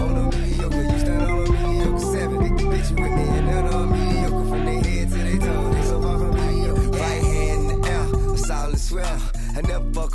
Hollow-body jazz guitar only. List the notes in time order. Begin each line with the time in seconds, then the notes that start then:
1.84 G3 B3 F4 A4
3.16 D3 F#3 C4 E4
4.11 D3 F#3 C4 E4
5.33 G3
5.43 B3
5.51 F4
5.58 A4